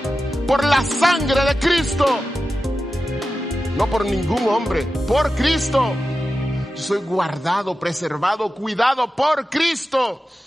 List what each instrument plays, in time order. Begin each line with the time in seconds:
Already playing: string machine C4 D#4 G4
0.04 analog synth bass C2, synth arpeggio sound D#4, fm electric piano D#4 G4 C5 D#5, kick, closed hi-hat
0.18 analog synth bass C2, synth arpeggio sound G4, closed hi-hat
0.33 fm electric piano A#3 D4 G4 A#4, string machine A#3 D4, synth arpeggio sound A#4, kick, closed hi-hat
0.47 synth arpeggio sound D5, closed hi-hat
0.62 analog synth bass G1, synth arpeggio sound A#3, closed hi-hat
0.76 analog synth bass G1, synth arpeggio sound D4, closed hi-hat
0.91 synth arpeggio sound A#3, snare, closed hi-hat
1.05 synth arpeggio sound D4
1.19 analog synth bass G1, synth arpeggio sound G4, closed hi-hat
1.34 analog synth bass G1, synth arpeggio sound A#4, closed hi-hat
1.48 synth arpeggio sound D5, kick, closed hi-hat
1.63 synth arpeggio sound A#3, closed hi-hat
1.77 analog synth bass G1, synth arpeggio sound D4, closed hi-hat
1.91 analog synth bass F1, synth arpeggio sound G4, closed hi-hat
2.06 synth arpeggio sound A#4, snare, closed hi-hat
2.21 synth arpeggio sound D5
2.35 analog synth bass G1, synth arpeggio sound A#3, fm electric piano A#3 D4 G4 A#4, closed hi-hat
2.49 analog synth bass G1, synth arpeggio sound D4, closed hi-hat
2.64 synth arpeggio sound C4, fm electric piano C4 F4 G#4 C5, string machine C4 F4 G#4, kick, closed hi-hat
2.78 synth arpeggio sound F4, closed hi-hat
2.93 analog synth bass F1, synth arpeggio sound G#4, closed hi-hat
3.07 analog synth bass C2, synth arpeggio sound C5, closed hi-hat
3.22 synth arpeggio sound F5, snare, closed hi-hat
3.36 synth arpeggio sound C4
3.50 analog synth bass F1, synth arpeggio sound F4, closed hi-hat
3.65 analog synth bass F1, synth arpeggio sound G#4, closed hi-hat
3.79 synth arpeggio sound C5, kick, snare, closed hi-hat
3.94 synth arpeggio sound F5, closed hi-hat
4.08 analog synth bass F1, synth arpeggio sound C4, closed hi-hat
4.22 analog synth bass F1, synth arpeggio sound F4, closed hi-hat
4.37 synth arpeggio sound C4, snare, closed hi-hat
4.51 synth arpeggio sound F4
4.66 analog synth bass F1, fm electric piano C4 F4 G#4 C5, synth arpeggio sound G#4, kick, closed hi-hat
4.80 analog synth bass F1, synth arpeggio sound C5, closed hi-hat
4.94 analog synth bass C2, synth arpeggio sound C4, string machine C4 D#4 G4, fm electric piano D#4 G4 C5 D#5, kick, crash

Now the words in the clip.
por la sangre de Cristo. No por ningún hombre, por Cristo. Yo soy guardado, preservado, cuidado por Cristo.